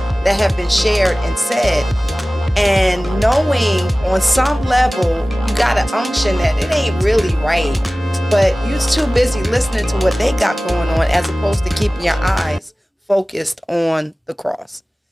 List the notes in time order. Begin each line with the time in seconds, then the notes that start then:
Already playing: A#1 G#3 A#3 C#4 F4 G#4 A#4 C5 F5 C6
0.10 kick
0.21 G#1
0.38 D#2, closed hi-hat
0.49 A#1 C#4 F4 G#4 C5, kick, closed hi-hat
0.78 C#4 F4 G#4 C5, cross-stick
0.95 closed hi-hat
1.06 clap, closed hi-hat
1.52 closed hi-hat
1.63 A#1, closed hi-hat
1.91 kick
2.08 D#2, closed hi-hat
2.20 clap, closed hi-hat
2.48 kick
2.65 D#2, cross-stick, closed hi-hat
2.76 G#1 C#4 F4 G#4 C5, kick, closed hi-hat
3.04 C#4 F4 G#4 C5, cross-stick
3.22 kick, closed hi-hat
3.32 F2, clap, closed hi-hat
3.78 closed hi-hat
3.89 C#2, kick, closed hi-hat
4.06 A#1
4.18 C#4 F4 G#4 C5
4.35 A#1, closed hi-hat
4.46 clap, closed hi-hat
4.63 A#1 C#4 F4 G#4 C5, kick
4.91 C#4 F4 G#4 C5, closed hi-hat
5.02 A#1 C#4 F4 G#4 C5, kick, closed hi-hat
5.31 C#4 F4 G#4 C5, cross-stick
5.48 closed hi-hat
5.59 clap, closed hi-hat
5.88 shaker
6.05 closed hi-hat
6.16 A#1, closed hi-hat
6.44 kick
6.61 D#2, closed hi-hat
6.73 clap, closed hi-hat
7.01 kick, shaker
7.18 D#2, cross-stick, closed hi-hat
7.29 G#1 C#4 F4 G#4 C5, kick, closed hi-hat
7.57 C#4 F4 G#4 C5, cross-stick
7.63 cross-stick
7.67 cross-stick
7.75 kick, cross-stick, closed hi-hat
7.82 F2, cross-stick, clap, closed hi-hat
8.14 shaker
8.31 closed hi-hat
8.42 A#1, kick, closed hi-hat
8.88 closed hi-hat
8.99 clap, closed hi-hat
9.16 kick
9.27 G#1, shaker
9.44 D#2, closed hi-hat
9.55 A#1 C#4 D#4 F4 G#4 C5, kick, closed hi-hat
9.64 closed hi-hat
9.73 closed hi-hat
9.78 closed hi-hat
9.84 C#4 F4 G#4 C5, cross-stick
10.01 closed hi-hat
10.12 clap, closed hi-hat
10.40 shaker
10.58 closed hi-hat
10.69 A#1, closed hi-hat
10.97 kick
11.14 D#2, closed hi-hat
11.25 clap, closed hi-hat
11.53 kick, shaker
11.70 D#2, cross-stick, closed hi-hat
11.82 G#1 C#4 F4 G#4 C5, kick, closed hi-hat
12.10 C#4 F4 G#4 C5, cross-stick, clap
12.27 kick, closed hi-hat
12.38 F2, clap, closed hi-hat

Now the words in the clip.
that have been shared and said. And knowing on some level, you got to unction that it ain't really right. But you're too busy listening to what they got going on as opposed to keeping your eyes focused on the cross,